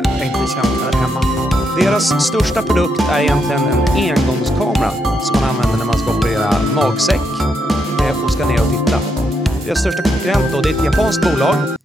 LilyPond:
<<
  \new Staff \with { instrumentName = "Synth bell" } { \time 4/4 \key d \minor \tempo 4 = 102 g''8 d'''4 c'''8 c'''8 e'''4 d'''8~ | d'''8 c'''8 a''8 a''4. r4 | g''8 d'''4 cis'''8 cis'''8 e'''4 d'''8~ | d'''8 e'''8 d'''8 c'''4. r4 |
r8 g'''4 r8 e'''8 g'''8 f'''4 | }
  \new Staff \with { instrumentName = "String machine" } { \time 4/4 \key d \minor <e c' g'>2.~ <e c' g'>8 <d c' f'>8~ | <d c' f'>1 | <cis a e'>1 | <d c' f'>1 |
<e c' g'>2.~ <e c' g'>8 <d c' f'>8 | }
  \new Staff \with { instrumentName = "Analog synth bass" } { \clef bass \time 4/4 \key d \minor c,16 r16 c,16 r16 c,16 r16 c16 r8 c,16 c,16 r16 c,16 r16 d16 r16 | d,16 r16 d,16 r16 d,16 r16 d16 r8 d,16 d,16 r16 d,16 r16 g,,16 r16 | a,,16 r16 a,,16 r16 a,,16 r16 a,16 r8 a,,16 a,,16 r16 a,,16 r16 a,16 r16 | d,16 r16 d,16 r16 d,16 r16 d16 r8 d,16 d,16 r16 d,16 r16 bes,,16 r16 |
c,16 r16 c,16 r16 c,16 r16 c16 r8 c,16 c,16 r16 c,16 r16 d16 r16 | }
  \new DrumStaff \with { instrumentName = "Drums" } \drummode { \time 4/4 <cymc bd>16 hh16 hh16 hh16 sn16 hh16 <hh bd>16 hh16 <hh bd>16 hh16 <hh bd>16 hh16 sn16 hh16 hh16 hh16 | <hh bd>16 hh16 hh16 hh16 sn16 hh16 <hh bd>16 hh16 hh16 hh16 <hh bd>16 hh16 sn16 hh16 hh16 hh16 | <hh bd>16 hh16 hh16 hh16 sn16 hh16 <hh bd>16 hh16 <hh bd>16 hh16 <hh bd>16 hh16 sn16 hh16 hh16 hh16 | <hh bd>16 hh16 hh16 hh16 sn16 hh16 <hh bd>16 hh16 <hh bd>16 hh16 <hh bd>16 hh16 sn16 hh16 hh16 hh16 |
<hh bd>16 hh16 hh16 hh16 sn16 hh16 <hh bd>16 hh16 <hh bd>16 hh16 <hh bd>16 hh16 sn16 hh16 hh16 hh16 | }
>>